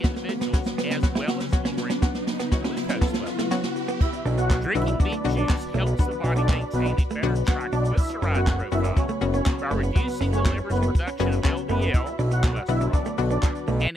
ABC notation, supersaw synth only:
X:1
M:4/4
L:1/16
Q:1/4=121
K:Bm
V:1 name="Supersaw synth"
z16 | z16 | [Ee] z2 [Ff]2 z [Ee] z [Dd] z2 [Dd]2 z3 | [B,B] z2 [Dd]2 z [B,B] z4 z [Ff] z [Dd] z |
[Ee] z2 [Ff]2 z [Ee] z [Cc] z2 [Cc]2 z3 | [B,B] z2 [Cc]2 z [B,B] z6 z [B,B] z | [Ee] z2 [Ff]2 z [Ee] z [Dd] z2 [Dd]2 z3 |]